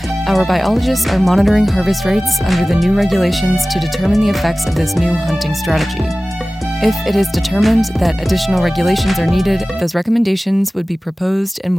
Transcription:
<<
  \new Staff \with { instrumentName = "Violin section" } { \time 4/4 \key a \mixolydian \tempo 4 = 146 g''8. a''8 g''8 fis''16 e''8. g''8. fis''8 | e''8. d''8 g''8 e''8. d''8 e''4 | fis''8. g''8 fis''8 e''16 d''8. e''16 fis''8 g''8 | e''8. d''8 a''8 fis''8. e''8 fis''4 |
g''8. a''8 g''8 fis''16 e''8. g''8. fis''8 | e''8. d''8 g''8 e''8. d''8 e''4 | }
  \new Staff \with { instrumentName = "Violin section" } { \time 4/4 \key a \mixolydian e''2 r2 | g''2.~ g''8 e''8 | d''2~ d''8 fis''8 e''8 d''8 | a''2.~ a''8 fis''8 |
e''2 r2 | g''2.~ g''8 e''8 | }
  \new Staff \with { instrumentName = "808-style bass" } { \clef bass \time 4/4 \key a \mixolydian a,,4 cis,16. a,,16. a,,8 e,16 a,,8 b,,16 a,,16 a,,8 | e,,4~ e,,16 g,16 e,,16 e,,8 b,16 e,,4 e,8 | g,,4.~ g,,16 fis,,8 g,16 g,,8 a,,16 g,,16 g,8 | b,,4.~ b,,16 b,,8. b,,8. a,,8. |
a,,4 cis,16. a,,16. a,,8 e,16 a,,8 b,,16 a,,16 a,,8 | e,,4~ e,,16 g,16 e,,16 e,,8 b,16 e,,4 e,8 | }
  \new DrumStaff \with { instrumentName = "Drums" } \drummode { \time 4/4 hh8. hh16 r8 hh16 bd16 hh8 <hc hh bd>8 hh16 bd16 <hh bd ss>8 | <hh bd>8. hh16 r8 hh16 bd16 <hc hh>8 bd16 hh16 r16 hh16 ss8 | hh8. hh16 r8 <hh ss>16 bd16 hh8 <hc hh bd>8 hh32 hh32 <hh bd>32 hh32 <hh bd ss>8 | <hh bd>8. hh16 r8 hh16 bd16 <hc hh>8 bd16 hh16 r16 hh16 ss8 |
hh8. hh16 r8 hh16 bd16 hh8 <hc hh bd>8 hh16 bd16 <hh bd ss>8 | <hh bd>8. hh16 r8 hh16 bd16 <hc hh>8 bd16 hh16 r16 hh16 ss8 | }
>>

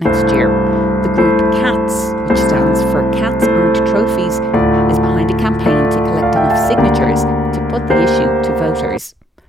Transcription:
<<
  \new Staff \with { instrumentName = "Grand piano" } { \time 4/4 \key c \mixolydian \tempo 4 = 107 << { r1 | r1 | r2. <d'' f''>16 <e'' g''>16 <f'' a''>16 <d'' f''>16~ | <d'' f''>16 r2. r8. | } \\ { <a e' c''>4. r8 <a e' c''>4. r8 | <a e' c''>4. r8 <a e' c''>4. r8 | <a f' d''>4. r8 <a f' d''>4. r8 | <bes g' d''>4. r8 <bes g' c''>4. r8 | } >> }
  \new Staff \with { instrumentName = "Grand piano" } { \clef bass \time 4/4 \key c \mixolydian <c, g,>1 | <c, c>1 | <d, a,>1 | <d, d>1 | }
>>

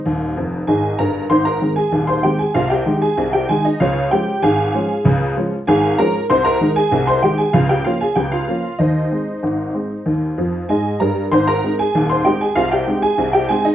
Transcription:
<<
  \new Staff \with { instrumentName = "Honky-tonk piano" } { \time 2/4 \key aes \major \tempo 4 = 96 <ees' c'' ees''>4 <aes' ees'' aes''>8 <bes' bes''>8 | <c'' c'''>16 <bes' bes''>8 <aes' aes''>8 <c'' c'''>16 <g' g''>16 <aes' aes''>16 | <f' f''>16 <g' g''>8 <aes' aes''>8 <g' g''>16 <aes' aes''>16 <ees' ees''>16 | <f' des'' f''>8 <g' g''>8 <aes' f'' aes''>4~ |
<aes' f'' aes''>8 r8 <aes' f'' aes''>8 <bes' bes''>8 | <c'' c'''>16 <bes' bes''>8 <aes' aes''>8 <c'' c'''>16 <g' g''>16 <aes' aes''>16 | <f' f''>16 <g' g''>16 <f' f''>16 <aes' aes''>16 <g' g''>16 <f' f''>8. | <ees' c'' ees''>2~ |
<ees' c'' ees''>4 <aes' ees'' aes''>8 <bes' bes''>8 | <c'' c'''>16 <bes' bes''>8 <aes' aes''>8 <c'' c'''>16 <g' g''>16 <aes' aes''>16 | <f' f''>16 <g' g''>8 <aes' aes''>8 <g' g''>16 <aes' aes''>16 <ees' ees''>16 | }
  \new Staff \with { instrumentName = "Honky-tonk piano" } { \clef bass \time 2/4 \key aes \major <ees,, ees,>8 <f,, f,>8 <aes,, aes,>8 <g,, g,>8 | <aes,, aes,>8 <ees aes c'>8 <ees,, ees,>8 <ees aes c'>8 | <c, c>8 <ees aes ees'>8 <c, c>8 <ees aes ees'>8 | <des, des>8 <f aes des'>8 <aes,, aes,>8 <f aes des'>8 |
<des, des>8 <f aes des'>8 <aes,, aes,>8 <f aes des'>8 | <c, c>8 <ees aes ees'>8 <c, c>8 <ees aes ees'>8 | <des, des>8 <f bes des'>8 <des, des>8 <f bes des'>8 | <ees, ees>8 <aes c'>8 <aes,, aes,>8 <aes c'>8 |
<ees, ees>8 <f, f>8 <aes, aes>8 <g, g>8 | <aes,, aes,>8 <aes c' ees'>8 <ees,, ees,>8 <aes c' ees'>8 | <c, c>8 <aes c' ees'>8 <c, c>8 <aes c' ees'>8 | }
>>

